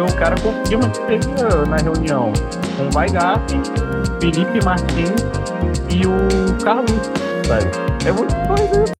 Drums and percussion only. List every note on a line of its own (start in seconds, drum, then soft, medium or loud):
0.08 kick loud
0.08 muted conga medium
0.08 low conga medium
0.08 shaker medium
0.25 shaker soft
0.37 snare medium
0.37 shaker soft
0.64 muted conga medium
0.64 high conga medium
0.64 shaker medium
0.82 shaker soft
0.94 shaker soft
1.08 high conga soft
1.22 kick medium
1.22 low conga medium
1.22 shaker medium
1.37 muted conga soft
1.37 high conga medium
1.37 shaker soft
1.50 kick loud
1.50 shaker medium
1.65 high conga medium
1.78 muted conga soft
1.78 shaker medium
1.95 shaker soft
2.06 high conga soft
2.06 shaker soft
2.35 kick loud
2.35 muted conga medium
2.35 low conga medium
2.35 shaker medium
2.52 shaker soft
2.62 snare medium
2.62 high conga medium
2.62 shaker soft
2.91 high conga medium
2.91 shaker medium
3.08 shaker soft
3.20 shaker soft
3.35 kick loud
3.35 low conga medium
3.48 shaker medium
3.64 shaker soft
3.76 kick loud
3.76 shaker medium
3.92 high conga medium
4.04 kick loud
4.04 muted conga soft
4.04 shaker medium
4.21 shaker soft
4.33 shaker soft
4.61 kick loud
4.61 muted conga soft
4.61 low conga medium
4.61 shaker medium
4.77 shaker soft
4.89 snare medium
4.89 shaker soft
5.05 shaker soft
5.17 muted conga medium
5.17 high conga medium
5.17 shaker medium
5.34 shaker soft
5.46 shaker soft
5.61 high conga soft
5.74 kick medium
5.74 low conga medium
5.74 shaker medium
5.90 muted conga soft
5.90 high conga medium
5.90 shaker soft
6.03 kick loud
6.03 shaker soft
6.19 high conga medium
6.30 open hi-hat medium
6.30 muted conga soft
6.30 shaker medium
6.47 shaker soft
6.59 high conga soft
6.59 shaker soft
6.87 kick loud
6.87 open hi-hat medium
6.87 muted conga medium
6.87 low conga medium
6.87 shaker medium
7.03 shaker soft
7.16 snare medium
7.16 high conga medium
7.16 shaker soft
7.44 open hi-hat medium
7.44 high conga medium
7.44 shaker medium
7.60 shaker soft
7.73 shaker soft
7.88 kick loud
7.88 low conga medium
8.00 open hi-hat medium
8.00 shaker medium
8.17 shaker soft
8.29 kick loud
8.29 shaker soft
8.45 high conga medium
8.57 kick loud
8.57 open hi-hat medium
8.57 muted conga soft
8.57 shaker medium
8.73 shaker soft
8.86 shaker soft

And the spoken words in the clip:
o cara confirma que teve na reunião com o Weigarten, Felipe Martins e o Carlos, sabe? É muito doido isso,